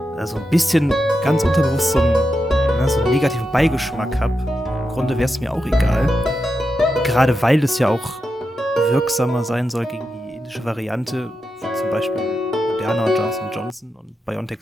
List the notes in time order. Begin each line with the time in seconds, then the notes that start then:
Already playing: F2 C#3 B3 G#4
0.35 F#2 C#3 B4
0.70 F4
0.89 G#2 C#3 C#5
1.09 B4
1.24 B3 A4
1.43 F2 C#3 C#5
1.63 B4
1.79 A4
1.96 D#2 C#3 C#5
2.15 B4
2.33 A4
2.50 C#2 C#3 C#5
2.69 B4
2.87 A4
3.03 F#1 F#2 F#4
3.57 A#1 G#2
3.93 A#2, muted upright bass stroke
4.11 B1 B2
4.47 D#4
4.65 A1 A2
4.99 B2
5.19 C#2 C#3
5.54 G#4
5.72 A#1 C#3 E5
5.91 C#5
6.08 B4
6.25 B1 C#3 E5
6.43 C#5
6.60 B4
6.79 C#2 D#3 E5
6.96 B4
7.12 F3
7.31 F#2
7.68 F#4
7.85 F#2 F#4
8.23 A4
8.41 F#2
8.58 C#5
8.76 A#4
8.94 F#2
9.29 E4
9.48 B2
9.83 D#4
10.01 B2
10.55 B2
11.08 B2 F#4
11.43 F#4
11.62 F#2 F#3 E4 F#4 C#5
12.16 F#2 F#4
12.53 A4
12.70 F#2
12.88 C#5
13.06 F#4
13.24 F#2 E4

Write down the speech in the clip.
äh, so ein bisschen ganz unterbewusst so, ein, ne, so einen negativen Beigeschmack habe. Im Grunde wäre es mir auch egal. Gerade weil es ja auch wirksamer sein soll gegen die indische Variante, wie zum Beispiel Moderna Johnson Johnson und BioNTech